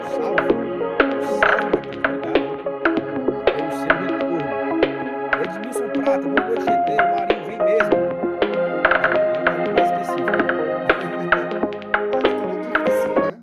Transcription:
Already playing: fm bass A#1, string machine A#2 F3 C#4 D#4 G#4 C5
0.07 kick
0.19 fm bass G#1, synth pluck A#3
0.38 synth pluck C#4, closed hi-hat, percussion blips
0.50 fm bass C2, synth pluck A#3, closed hi-hat
0.81 synth pluck A#4
1.00 synth pluck C#4, snare, closed hi-hat, percussion blips
1.12 synth pluck A#2, closed hi-hat
1.31 synth pluck G#3
1.43 percussion blips
1.46 percussion blips
1.49 percussion blips
1.52 percussion blips
1.59 closed hi-hat, percussion blips
1.73 fm bass C#2, string machine C#3, kick, closed hi-hat
1.84 closed hi-hat
1.93 closed hi-hat
2.04 synth pluck C#4, percussion blips
2.23 synth pluck E4, string machine G#5, kick, closed hi-hat
2.35 synth pluck C#4, snare, closed hi-hat
2.45 string machine E5
2.54 kick
2.66 fm bass G#1, synth pluck C#5
2.85 synth pluck E4, closed hi-hat, percussion blips
2.97 fm bass G#1, synth pluck C#3, closed hi-hat
3.16 synth pluck C4, kick
3.28 fm bass C#2
3.47 snare, closed hi-hat
3.59 closed hi-hat
3.90 synth pluck C#4, percussion blips
4.09 synth pluck E4, closed hi-hat
4.21 synth pluck C#4, kick, closed hi-hat
4.40 closed hi-hat
4.52 synth pluck C#5
4.71 synth pluck E4, kick
4.83 synth pluck C#3, snare, closed hi-hat
5.02 synth pluck C4, kick
5.14 fm bass G#1
5.33 closed hi-hat, percussion blips
5.44 kick, closed hi-hat
5.64 closed hi-hat
5.75 synth pluck G#4
5.95 synth pluck C#4, closed hi-hat
6.06 synth pluck C#4, closed hi-hat
6.26 synth pluck C#4
6.37 fm bass G#1, synth pluck F#4, kick, percussion blips
6.56 synth pluck C#4, closed hi-hat
6.67 fm bass F1, synth pluck F2, string machine F3, felt piano F5, kick, closed hi-hat
6.87 synth pluck D#3, closed hi-hat
6.98 felt piano F5, percussion blips
7.03 string machine C4
7.18 kick, closed hi-hat
7.30 snare, closed hi-hat
7.49 kick
7.60 fm bass D#1, synth pluck F3, felt piano D#5
7.70 string machine F5
7.80 synth pluck G#3, string machine D#5, closed hi-hat, percussion blips
7.91 fm bass C2, synth pluck F3, felt piano C5, closed hi-hat
8.11 kick
8.23 fm bass F1, synth pluck F4
8.42 synth pluck G#3, snare, closed hi-hat
8.52 synth pluck F2, felt piano C5, closed hi-hat
8.73 synth pluck D#3
8.85 percussion blips
8.91 percussion blips
8.95 percussion blips
9.04 closed hi-hat, percussion blips
9.12 felt piano D#5, kick, closed hi-hat, percussion blips
9.35 closed hi-hat
9.47 synth pluck F3, percussion blips
9.66 synth pluck G#3, kick, closed hi-hat
9.69 kick
9.72 kick
9.75 synth pluck F3, felt piano F5, kick, snare, closed hi-hat
9.97 kick
10.08 fm bass D#1, synth pluck F4
10.18 closed hi-hat
10.28 synth pluck G#3, percussion blips
10.34 percussion blips
10.39 fm bass G#1, synth pluck F2, closed hi-hat, percussion blips
10.49 percussion blips
10.59 synth pluck D#3
10.90 snare, closed hi-hat, percussion blips
11.01 closed hi-hat
11.32 synth pluck F3, percussion blips
11.51 synth pluck G#3, closed hi-hat
11.63 fm bass G#1, synth pluck G#3, string machine G#3, kick
11.73 closed hi-hat
11.82 string machine D#4, closed hi-hat
11.94 synth pluck G#4, percussion blips
12.13 synth pluck C4, kick, closed hi-hat
12.21 synth pluck G#2, felt piano G#4, snare, closed hi-hat
12.25 closed hi-hat
12.31 closed hi-hat
12.38 string machine A#4
12.44 synth pluck F#3, kick
12.56 fm bass F#1
12.71 string machine C#4
12.75 percussion blips
12.85 fm bass D#1, felt piano C5, closed hi-hat
12.95 string machine F#5
13.06 kick
13.16 fm bass G#1, synth pluck G#3, felt piano C#5

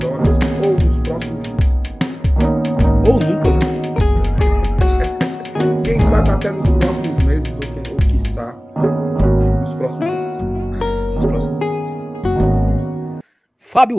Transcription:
Already playing: felt piano D#3 A#3 B3 C#4 D#4 F#4, hollow-body jazz guitar G#4
0.01 closed hi-hat
0.19 felt piano D#3 A#3 B3
0.25 felt piano C#4 G#4, kick, closed hi-hat
0.41 snare, closed hi-hat
0.63 closed hi-hat
0.78 upright bass A#1, kick, closed hi-hat
1.05 closed hi-hat
1.22 closed hi-hat
1.44 closed hi-hat
1.59 upright bass G#1, kick, closed hi-hat
1.85 closed hi-hat
2.01 snare, closed hi-hat
2.24 kick, closed hi-hat
2.36 felt piano D#3 A#3 B3
2.40 felt piano C#4 D#4, closed hi-hat
2.65 closed hi-hat
2.76 upright bass G#1, felt piano D#3 A#3 B3, kick
2.80 felt piano C#4 D#4, closed hi-hat
3.05 closed hi-hat
3.21 hollow-body jazz guitar D#4, closed hi-hat
3.40 felt piano D#3 A#3 B3
3.45 felt piano C#4 G#4, hollow-body jazz guitar F#4, kick, closed hi-hat
3.61 snare, closed hi-hat
3.84 closed hi-hat
3.96 upright bass F#1, hollow-body jazz guitar A#4, kick, closed hi-hat
4.01 hollow-body jazz guitar G#4
4.24 closed hi-hat
4.38 hollow-body jazz guitar G#4, kick, closed hi-hat
4.64 closed hi-hat
4.79 hollow-body jazz guitar F#4, kick, closed hi-hat
5.04 closed hi-hat
5.21 snare, closed hi-hat
5.45 closed hi-hat
5.55 felt piano D#3 A#3 B3, hollow-body jazz guitar G#4
5.60 felt piano C#4 F#4, hollow-body jazz guitar F#4, closed hi-hat
5.84 upright bass F#1, closed hi-hat
5.95 upright bass G#1, felt piano D#3 A#3 B3, kick
5.99 felt piano C#4 D#4, hollow-body jazz guitar G#4, closed hi-hat
6.26 closed hi-hat
6.41 closed hi-hat
6.60 felt piano D#3 A#3 B3
6.65 felt piano C#4 F4, kick, closed hi-hat
6.74 felt piano F#4
6.81 snare, closed hi-hat
7.04 closed hi-hat
7.18 upright bass A#1, kick, closed hi-hat
7.45 closed hi-hat
7.62 closed hi-hat
7.85 closed hi-hat
7.99 upright bass G#1, kick, closed hi-hat
8.25 closed hi-hat
8.76 felt piano D#3 A#3 B3
8.82 felt piano C#4 G#4
9.16 upright bass G#1, felt piano D#3 A#3
9.20 felt piano B3 C#4 F#4
10.02 hollow-body jazz guitar F#4
10.39 upright bass F#1
10.81 hollow-body jazz guitar A#4
11.16 felt piano D#3 A#3 B3
11.22 felt piano C#4 G#4
11.61 hollow-body jazz guitar G#4
12.23 upright bass F#1, hollow-body jazz guitar F#4
12.36 upright bass G#1, felt piano D#3 A#3 B3
12.41 felt piano C#4 F#4

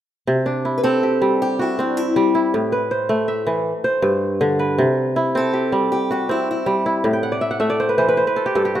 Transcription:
0.27 kora C3
0.46 kora D4
0.65 kora E4
0.78 steel-string acoustic guitar B4
0.84 kora C4, steel-string acoustic guitar A4
1.03 kora G4
1.22 kora G3
1.42 steel-string acoustic guitar G4
1.59 steel-string acoustic guitar E4, kora F#4
1.79 kora C4, steel-string acoustic guitar D4
1.97 steel-string acoustic guitar E4
2.16 kora G3
2.35 kora E4
2.54 kora A2
2.72 kora B4
2.91 kora C5
3.09 kora A3
3.28 kora E5
3.47 kora E3
3.84 kora C5
4.02 kora G2
4.41 kora D3
4.59 kora B4
4.78 kora C3
5.16 kora E4
5.35 kora C4, steel-string acoustic guitar A4
5.54 kora G4
5.72 kora G3
5.92 steel-string acoustic guitar G4
6.11 kora F#4, steel-string acoustic guitar G4
6.29 kora C4, steel-string acoustic guitar E4
6.51 steel-string acoustic guitar E4
6.66 kora G3
6.86 kora E4
7.04 kora A2
7.13 kora G5
7.23 kora F#5
7.32 kora D5
7.41 kora E5
7.51 kora F#5
7.60 kora A3 E5
7.70 kora D5
7.80 kora C5
7.89 kora B4
7.98 kora E3 C5
8.09 kora B4
8.17 kora C5
8.27 kora B4
8.36 kora A4
8.46 kora G4
8.55 kora G2 A4
8.65 kora G4
8.75 kora F#4

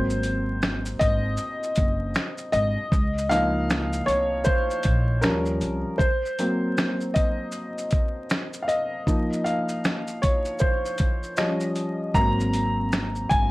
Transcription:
Already playing: upright bass G#1, upright piano F#3 A#3 C4 C5
0.10 shaker
0.23 closed hi-hat, shaker
0.62 finger snap, snare, shaker
0.86 shaker
0.99 upright bass G#1, upright piano D#5, kick, closed hi-hat, shaker
1.37 shaker
1.63 shaker
1.76 upright bass F#1, kick, closed hi-hat, shaker
2.15 finger snap, snare, shaker
2.38 shaker
2.52 upright bass G#1, upright piano D#5, closed hi-hat, shaker
2.92 upright bass C#2, kick, shaker
3.18 shaker
3.29 upright piano F3 A#3 D#4 F5, closed hi-hat, shaker
3.70 finger snap, snare, shaker
3.93 shaker
4.06 upright bass C2, upright piano C#5, closed hi-hat, shaker
4.44 upright piano C5, kick, shaker
4.71 shaker
4.83 upright bass A#1, kick, closed hi-hat, shaker
5.21 upright bass D#2, upright piano F3 G3 C#4 A#4, finger snap, snare, shaker
5.46 shaker
5.61 upright bass C2, closed hi-hat, shaker
5.98 upright piano C5, kick, shaker
6.26 shaker
6.39 upright piano F#3 A#3 C4, closed hi-hat, shaker
6.78 finger snap, snare, shaker
7.01 shaker
7.14 upright piano D#5, kick, closed hi-hat, shaker
7.52 shaker
7.78 shaker
7.91 kick, closed hi-hat, shaker
8.30 finger snap, snare, shaker
8.53 shaker
8.62 upright piano F5
8.68 upright piano D#5, closed hi-hat, shaker
9.07 upright piano F3 A#3 D#4, kick, shaker
9.33 shaker
9.44 upright piano F5, closed hi-hat, shaker
9.69 shaker
9.85 finger snap, snare, shaker
10.08 shaker
10.22 upright piano C#5, kick, closed hi-hat, shaker
10.45 shaker
10.59 upright piano C5, kick, shaker
10.86 shaker
10.98 kick, closed hi-hat, shaker
11.23 shaker
11.37 upright piano F3 G3 C#4 D#5, finger snap, snare, shaker
11.61 shaker
11.76 closed hi-hat, shaker
12.14 upright bass G#1, upright piano F#3 A#3 C4 A#5, kick, shaker
12.40 shaker
12.54 closed hi-hat, shaker
12.93 finger snap, snare, shaker
13.16 shaker
13.29 upright bass G#1, upright piano G#5, kick, closed hi-hat, shaker

